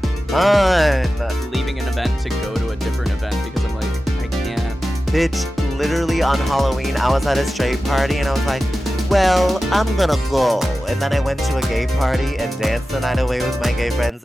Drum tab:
CC |----------------|----------------|----------------|----------------|
HH |-xox-xox-xox-xox|-xox-xox-xox-xox|-xox-xox-xox-xox|-xox-xox-xox-xox|
SH |----------------|----------------|----------------|xxxxxxxxxxxxxxxx|
CP |----------------|----------------|----------------|----------------|
SD |o---o---o---o---|o-o-o-o-o-o-o-o-|o-o-o-o-o-o-o-o-|oooooooooooooooo|
BD |o---o---o---o---|o---o---o---o---|o---o---o---o---|o---o---o---o---|

CC |----------------|x---------------|----------------|
HH |-xox-xox-xox-xox|-xox-xox-xox-xox|-xox-xox-xox-xox|
SH |xxxxxxxxxxxxxxxx|xxxxxxxxxxxxxxxx|xxxxxxxxxxxxxxxx|
CP |----------------|----x-------x---|----x-------x---|
SD |oooooooooooooo--|----o-------o---|----o-------o---|
BD |o---o---o-------|o---o---o---o---|o---o---o---o---|